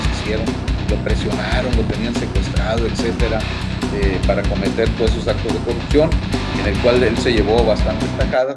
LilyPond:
<<
  \new Staff \with { instrumentName = "Distorted electric guitar" } { \clef bass \time 4/4 \key b \minor \tempo 4 = 143 <b,, fis, b,>8 <b,, fis,>16 <b,, fis,>16 <b,, fis,>8 <b,, fis,>16 <b,, fis,>16 <b,, fis,>8 <b,, fis,>16 <b,, fis,>16 <b,, fis,>8 <b,, fis,>16 <b,, fis,>16 | <b,, fis,>8 <b,, fis,>16 <b,, fis,>16 <b,, fis,>8 <b,, fis,>16 <b,, fis,>16 <b,, fis,>8 <b,, fis,>16 <b,, fis,>16 <b,, fis,>8 <f, c f>16 <f, c>16 | <b,, fis, b,>8 <b,, fis,>16 <b,, fis,>16 <b,, fis,>8 <b,, fis,>16 <b,, fis,>16 <b,, fis,>8 <b,, fis,>16 <b,, fis,>16 <b,, fis,>8 <b,, fis,>16 <b,, fis,>16 | <b,, fis,>8 <b,, fis,>16 <b,, fis,>16 <b,, fis,>8 <b,, fis,>16 <b,, fis,>16 <b,, fis,>8 <b,, fis,>16 <b,, fis,>16 <g, d g>8 <g, d g>16 <g, d>16 |
<b,, fis, b,>8 <b,, fis,>16 <b,, fis,>16 <b,, fis,>8 <b,, fis,>16 <b,, fis,>16 <b,, fis,>8 <b,, fis,>16 <b,, fis,>16 <b,, fis,>8 <b,, fis,>16 fis,16 | }
  \new Staff \with { instrumentName = "Distorted electric guitar" } { \clef bass \time 4/4 \key b \minor <b,, fis, b,>8 <b,, fis,>16 <b,, fis,>16 <b,, fis,>8 <b,, fis,>16 <b,, fis,>16 <b,, fis,>8 <b,, fis,>16 <b,, fis,>16 <b,, fis,>8 <b,, fis,>16 <b,, fis,>16 | <b,, fis,>8 <b,, fis,>16 <b,, fis,>16 <b,, fis,>8 <b,, fis,>16 <b,, fis,>16 <b,, fis,>8 <b,, fis,>16 <b,, fis,>16 <b,, fis,>8 <f, c f>16 <f, c>16 | <b,, fis, b,>8 <b,, fis,>16 <b,, fis,>16 <b,, fis,>8 <b,, fis,>16 <b,, fis,>16 <b,, fis,>8 <b,, fis,>16 <b,, fis,>16 <b,, fis,>8 <b,, fis,>16 <b,, fis,>16 | <b,, fis,>8 <b,, fis,>16 <b,, fis,>16 <b,, fis,>8 <b,, fis,>16 <b,, fis,>16 <b,, fis,>8 <b,, fis,>16 <b,, fis,>16 <g, d g>8 <g, d g>16 <g, d>16 |
<b,, fis, b,>8 <b,, fis,>16 <b,, fis,>16 <b,, fis,>8 <b,, fis,>16 <b,, fis,>16 <b,, fis,>8 <b,, fis,>16 <b,, fis,>16 <b,, fis,>8 <b,, fis,>16 <b,, fis,>16 | }
  \new Staff \with { instrumentName = "Distorted electric guitar" } { \clef bass \time 4/4 \key b \minor r1 | r1 | r1 | r1 |
<b,, fis, b,>4. <b,, fis, b,>2~ <b,, fis, b,>8 | }
  \new Staff \with { instrumentName = "Fingered electric bass" } { \clef bass \time 4/4 \key b \minor b,,,8 b,,,8 b,,,8 b,,,8 b,,8 b,,,8 b,,8 a,,8 | b,,,8 fis,,8 b,,,8 b,,,8 b,,,8 b,,,8 b,,,8 f,,8 | b,,,8 b,,,8 b,,,8 b,,,8 b,,8 b,,,8 b,,8 a,,8 | b,,,8 fis,,8 b,,,8 b,,,8 b,,,8 b,,,8 g,,8 g,,8 |
b,,,8 b,,,8 b,,,8 b,,,8 b,,8 b,,,8 b,,8 a,,8 | }
  \new DrumStaff \with { instrumentName = "Drums" } \drummode { \time 4/4 <bd cymr>8 cymr8 <cymr sn>8 <bd cymr>8 <bd cymr>8 <bd cymr>8 <cymr sn>8 <bd cymr>8 | <bd cymr>8 cymr8 <cymr sn>8 <bd cymr>8 <bd cymr>8 <bd cymr>8 <cymr sn>16 sn16 <bd cymr>8 | cymr8 cymr8 <cymr sn>8 <bd cymr>8 <bd cymr>8 <bd cymr>8 <cymr sn>8 <bd cymr>8 | <bd cymr>8 cymr8 <cymr sn>8 cymr8 <bd cymr>8 <bd cymr>8 <cymr sn>8 sn16 tomfh16 |
cymr8 cymr8 <cymr sn>8 <bd cymr>8 <bd cymr>8 <bd cymr>8 <cymr sn>8 <bd cymr>8 | }
>>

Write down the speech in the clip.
se hicieron, lo presionaron, lo tenían secuestrado, etcétera, eh, para cometer todos esos actos de corrupción, en el cual él se llevó bastantes tajadas,